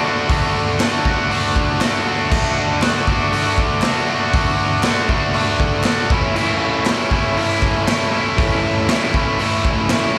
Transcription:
0.04 overdriven electric guitar D3 A3 D4 F#4
0.29 overdriven electric guitar D3 A3 D4 F#4, kick, open hi-hat
0.80 overdriven electric guitar D3 A3 D4 F#4, snare, clap, open hi-hat
1.04 overdriven electric guitar D3 A3 D4 F#4, kick
1.31 overdriven electric guitar D3 A3 D4 F#4, open hi-hat
1.56 kick
1.80 overdriven electric guitar D3 A3 D4 F#4, snare, clap, open hi-hat
2.06 overdriven electric guitar D3 A3 D4 F#4
2.30 overdriven electric guitar D3 A3 D4 F#4, kick, crash
2.81 overdriven electric guitar D3 A3 D4 F#4, snare, clap, open hi-hat
3.07 overdriven electric guitar D3 A3 D4 F#4, kick
3.32 overdriven electric guitar D3 A3 D4 F#4, open hi-hat
3.58 kick
3.82 overdriven electric guitar D3 A3 D4 F#4, snare, clap, open hi-hat
4.08 overdriven electric guitar D3 A3 D4 F#4
4.33 overdriven electric guitar D3 A3 D4 F#4, kick, open hi-hat
4.83 overdriven electric guitar D3 A3 D4 F#4, snare, clap, open hi-hat
5.09 overdriven electric guitar D3 A3 D4 F#4, kick
5.34 overdriven electric guitar D3 A3 D4 F#4, open hi-hat
5.60 kick
5.84 overdriven electric guitar D3 A3 D4 F#4, snare, clap, open hi-hat
6.10 overdriven electric guitar A2 E3 A3 C#4 E4, kick
6.35 overdriven electric guitar A2 E3 A3 C#4 E4, crash
6.85 overdriven electric guitar A2 E3 A3 C#4 E4, snare, clap, open hi-hat
7.11 overdriven electric guitar A2 E3 A3 C#4 E4, kick
7.36 overdriven electric guitar A2 E3 A3 C#4 E4, open hi-hat
7.62 kick
7.87 overdriven electric guitar A2 E3 A3 C#4 E4, snare, clap, open hi-hat
8.11 overdriven electric guitar A2 E3 A3 C#4 E4
8.37 overdriven electric guitar A2 E3 A3 C#4 E4, kick, open hi-hat
8.88 overdriven electric guitar A2 E3 A3 C#4 E4, snare, clap, open hi-hat
9.14 overdriven electric guitar A2 E3 A3 C#4 E4, kick
9.39 overdriven electric guitar A2 E3 A3 C#4 E4, open hi-hat
9.65 kick
9.89 overdriven electric guitar A2 E3 A3 C#4 E4, snare, clap, open hi-hat

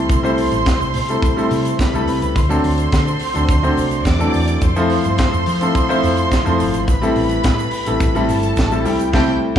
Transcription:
Already playing: grand piano G3 A3 C4 E4 A4, violin section C5 C6
0.09 fingered electric bass C2, kick, closed hi-hat, shaker
0.23 grand piano G3 A3 C4 E4 C5, shaker
0.38 open hi-hat
0.52 fingered electric bass A1, closed hi-hat, shaker
0.66 kick, snare, clap, closed hi-hat, shaker
0.80 fingered electric bass C2, shaker
0.94 fingered electric bass C3, open hi-hat, shaker
1.09 grand piano G3 A3 C4 E4 A4, closed hi-hat, shaker
1.22 kick, closed hi-hat, shaker
1.36 grand piano G3 A3 C4 E4 A4, shaker
1.51 fingered electric bass C3, open hi-hat, shaker
1.65 closed hi-hat, shaker
1.79 violin section B4 B5, kick, snare, clap, closed hi-hat, shaker
1.93 fingered electric bass C2, grand piano G3 A3 C4 E4 A4, shaker
2.08 fingered electric bass C2, open hi-hat, shaker
2.22 fingered electric bass C#2, closed hi-hat, shaker
2.36 fingered electric bass D2, violin section C5 C6, kick, closed hi-hat, shaker
2.49 grand piano F#3 A3 C4 D4 A4, shaker
2.64 fingered electric bass D2, open hi-hat
2.78 closed hi-hat, shaker
2.92 fingered electric bass D3, kick, snare, clap, closed hi-hat, shaker
3.08 shaker
3.20 open hi-hat, shaker
3.34 fingered electric bass D2, grand piano F#3 A3 C4 D4 A4, closed hi-hat, shaker
3.49 fingered electric bass D2, kick, closed hi-hat, shaker
3.63 grand piano F#3 A3 C4 D4 C5, shaker
3.77 fingered electric bass C2, open hi-hat, shaker
3.91 closed hi-hat, shaker
4.05 fingered electric bass E2, violin section D5 D6, kick, snare, clap, closed hi-hat, shaker
4.19 grand piano E3 A3 C4 D4 A4, shaker
4.26 grand piano F#3
4.34 fingered electric bass E2, open hi-hat, shaker
4.48 closed hi-hat, shaker
4.61 fingered electric bass F2, violin section C5 C6, kick, closed hi-hat, shaker
4.76 grand piano F3 A3 C4 E4 A4, shaker
4.90 open hi-hat
5.04 fingered electric bass G2, closed hi-hat, shaker
5.18 kick, snare, clap, closed hi-hat, shaker
5.33 fingered electric bass F2, shaker
5.46 fingered electric bass F3, open hi-hat, shaker
5.61 grand piano F3 A3 C4 E4 A4, closed hi-hat, shaker
5.75 kick, closed hi-hat, shaker
5.89 grand piano F3 A3 C4 E4 C5, shaker
6.03 fingered electric bass F2, open hi-hat, shaker
6.17 closed hi-hat, shaker
6.31 kick, snare, clap, closed hi-hat, shaker
6.45 fingered electric bass F2, grand piano F3 A3 C4 E4 A4, shaker
6.60 fingered electric bass G1, open hi-hat, shaker
6.74 fingered electric bass G#1, closed hi-hat, shaker
6.88 fingered electric bass A1, violin section B4 B5, kick, closed hi-hat, shaker
7.02 grand piano G3 A3 C4 E4 A4, shaker
7.16 fingered electric bass A1, open hi-hat
7.29 closed hi-hat, shaker
7.44 fingered electric bass A2, kick, snare, clap, closed hi-hat, shaker
7.59 shaker
7.71 open hi-hat, shaker
7.86 fingered electric bass A1, grand piano G3 A3 C4 E4 A4, closed hi-hat, shaker
8.00 fingered electric bass A1, kick, closed hi-hat, shaker
8.15 grand piano G3 A3 C4 E4 A4, shaker
8.29 fingered electric bass G1, violin section A4 A5, open hi-hat, shaker
8.43 closed hi-hat, shaker
8.56 fingered electric bass A1, kick, snare, clap, closed hi-hat, shaker
8.72 grand piano G3 A3 C4 E4 A4, shaker
8.84 fingered electric bass C2, grand piano G3 A3 C4 E4 A4, violin section G4 G5, open hi-hat, shaker
8.99 closed hi-hat, shaker
9.12 fingered electric bass C2, grand piano G3 A3 C4 E4 A4, violin section G4 G5, kick, snare, crash

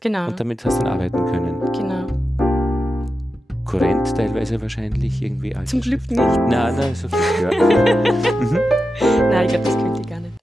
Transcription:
0.66 upright bass A#1, grand piano C4 D4 F4 G4
1.13 grand piano C4 D4 F4 A4
1.61 grand piano C4 D4 F4 G4
2.08 upright bass C2
2.39 grand piano A#3 D4 F4 G4
3.34 muted upright bass stroke
3.50 upright bass A#1
3.80 grand piano C4 D4 F4 G4
4.91 upright bass C2
6.17 grand piano F2 A3 C4 E4 G4
6.34 upright bass F2, brush sweep
6.81 snare, hi-hat pedal
7.12 grand piano G#4, snare
7.29 grand piano A4
7.60 grand piano G#3 D4 E4 F4 A#4
7.75 upright bass A#1, grand piano C5, brush sweep
8.07 grand piano F4
8.23 grand piano G#4, snare, hi-hat pedal
8.55 grand piano C5
8.71 grand piano D5
9.01 grand piano A3 C4 E4 G4 A#4
9.17 upright bass A1, grand piano C5, brush sweep
9.48 snare
9.64 grand piano A3 C4 E4 G4, snare, hi-hat pedal

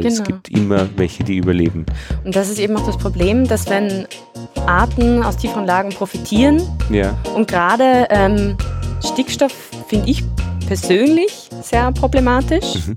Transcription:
0.55 snare
0.77 snare
0.98 high tom
1.21 high tom
1.43 mid tom
1.66 mid tom
1.88 floor tom
2.10 floor tom
2.32 closed hi-hat, cabasa
2.55 tonewheel organ A#2, closed hi-hat, cabasa
2.77 fingered electric bass A#1, tonewheel organ F3 A#3 C#4, clean electric guitar C#4 F4 A#4, closed hi-hat, cabasa
3.00 tonewheel organ A#2, cabasa
3.22 fingered electric bass F2, kick, cross-stick, closed hi-hat, cabasa
3.45 tonewheel organ A#2, closed hi-hat, cabasa
3.66 tonewheel organ F3 A#3 C#4, clean electric guitar C#4 F4 A#4, closed hi-hat, cabasa
3.89 tonewheel organ A#2, closed hi-hat, cabasa
4.11 closed hi-hat, cabasa
4.35 tonewheel organ A#2, cabasa
4.56 fingered electric bass C#2, tonewheel organ F3 A#3 C#4, clean electric guitar C#4 F4 A#4, closed hi-hat, cabasa
4.79 tonewheel organ A#2, muted clean electric guitar stroke, kick, closed hi-hat, cabasa
5.01 fingered electric bass A#1, kick, cross-stick, closed hi-hat, cabasa
5.24 tonewheel organ A#2, closed hi-hat, cabasa
5.45 tonewheel organ F3 A#3 C#4, clean electric guitar C#4 F4 A#4, closed hi-hat, cabasa
5.69 tonewheel organ A#2, cabasa
5.91 closed hi-hat, cabasa
6.14 tonewheel organ D#2 A#2, closed hi-hat, cabasa
6.35 fingered electric bass D#2, tonewheel organ G3 A#3 D#4, clean electric guitar D#4 G4 A#4, closed hi-hat, cabasa
6.58 tonewheel organ D#2 A#2, cabasa
6.80 fingered electric bass A#1, kick, cross-stick, closed hi-hat, cabasa
7.03 tonewheel organ D#2 A#2, closed hi-hat, cabasa
7.25 tonewheel organ G3 A#3 D#4, clean electric guitar D#4 G4 A#4, closed hi-hat, cabasa
7.48 tonewheel organ D#2 A#2, closed hi-hat, cabasa
7.69 closed hi-hat, cabasa
7.93 tonewheel organ D#2 A#2, cabasa
8.14 fingered electric bass G1, tonewheel organ G3 A#3 D#4, clean electric guitar D#4 G4 A#4, closed hi-hat, cabasa
8.37 tonewheel organ D#2 A#2, closed hi-hat, cabasa
8.59 fingered electric bass F1, kick, cross-stick, closed hi-hat, cabasa
8.82 tonewheel organ D#2 A#2, closed hi-hat, cabasa
9.04 tonewheel organ G3 A#3 D#4, clean electric guitar D#4 G4 A#4, open hi-hat, cabasa
9.27 tonewheel organ D#2 A#2, cabasa
9.49 closed hi-hat, cabasa
9.72 tonewheel organ A#2, closed hi-hat, cabasa
9.94 fingered electric bass A#1, tonewheel organ F3 A#3 C#4, closed hi-hat, cabasa
10.16 tonewheel organ A#2, cabasa
10.38 fingered electric bass F2, kick, cross-stick, closed hi-hat, cabasa
10.61 tonewheel organ A#2, closed hi-hat, cabasa
10.83 tonewheel organ F3 A#3 C#4, closed hi-hat, cabasa
11.06 tonewheel organ A#2, closed hi-hat, cabasa
11.28 closed hi-hat, cabasa
11.51 tonewheel organ A#2, cabasa
11.72 fingered electric bass C#2, tonewheel organ F3 A#3 C#4, closed hi-hat, cabasa
11.95 tonewheel organ A#2, closed hi-hat, cabasa
12.17 fingered electric bass A#1, kick, cross-stick, closed hi-hat, cabasa
12.40 tonewheel organ A#2, closed hi-hat, cabasa
12.62 tonewheel organ F3 A#3 C#4, closed hi-hat, cabasa

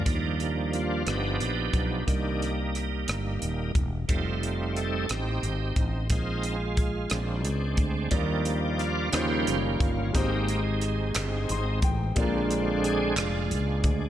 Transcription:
0.05 fretless electric bass D#2, tonewheel organ F3 G3 A#3 D4 D#4, kick, closed hi-hat
0.40 closed hi-hat
0.73 tonewheel organ F4, closed hi-hat
1.06 fretless electric bass G1, tonewheel organ F3 B3 D4 D#4 G4, cross-stick, closed hi-hat
1.40 fretless electric bass A#1, closed hi-hat
1.73 fretless electric bass B1, kick, closed hi-hat
2.07 fretless electric bass C2, tonewheel organ D#3 G3 A#3 D4 D#4, kick, closed hi-hat
2.42 closed hi-hat
2.75 cross-stick, closed hi-hat
3.08 fretless electric bass G1, cross-stick, closed hi-hat
3.42 fretless electric bass D#1, closed hi-hat
3.75 fretless electric bass E1, kick, closed hi-hat
4.08 fretless electric bass F1, tonewheel organ G3 A3 C4 D#4 F4, kick, closed hi-hat
4.43 closed hi-hat
4.76 tonewheel organ A4, closed hi-hat
5.09 fretless electric bass A1, tonewheel organ C4 D#4 G4, cross-stick, closed hi-hat
5.43 fretless electric bass G#1, closed hi-hat
5.76 fretless electric bass A1, kick, closed hi-hat
6.10 fretless electric bass A#1, tonewheel organ G#3 C4 D#4 F4, kick, closed hi-hat
6.43 closed hi-hat
6.77 kick, closed hi-hat
7.10 fretless electric bass A#1, tonewheel organ G#3 C4 D4, cross-stick, closed hi-hat
7.45 fretless electric bass C#2, closed hi-hat
7.77 fretless electric bass D2, kick, closed hi-hat
8.11 fretless electric bass D#2, grand piano D#3 G3 A#3 D4 D#4 A#4, tonewheel organ F3 G3 A#3 D#4 D5, kick, closed hi-hat
8.45 closed hi-hat
8.78 tonewheel organ F4, cross-stick, closed hi-hat
9.12 fretless electric bass D#2, tonewheel organ C#3 F3 G3 A#3 C#4 G4 C5, grand piano D#3 G3 C#4 D#4 F4 C5, cross-stick, clap, closed hi-hat
9.47 fretless electric bass F#1, closed hi-hat
9.79 fretless electric bass G1, tonewheel organ F4, kick, closed hi-hat
10.13 fretless electric bass G#1, grand piano G#2 G#3 C4 D#4 G4, tonewheel organ G#3 A#3 C4 D#4 G4, kick, closed hi-hat
10.18 grand piano C5
10.48 closed hi-hat
10.81 cross-stick, closed hi-hat
11.15 fretless electric bass G1, cross-stick, clap, closed hi-hat
11.49 fretless electric bass G#1, grand piano C6, closed hi-hat
11.82 fretless electric bass A1, grand piano G5, kick, closed hi-hat
12.15 fretless electric bass A#1, grand piano A#2 G#3 A#3 D4 F4, tonewheel organ D3 G#3 D4 F4, kick, closed hi-hat
12.20 tonewheel organ C4, grand piano A#4
12.51 closed hi-hat
12.84 tonewheel organ G#4, closed hi-hat
13.16 fretless electric bass F1, tonewheel organ G#3 D4 F4, cross-stick, clap, closed hi-hat
13.50 fretless electric bass C#2, closed hi-hat
13.84 fretless electric bass D2, kick, closed hi-hat

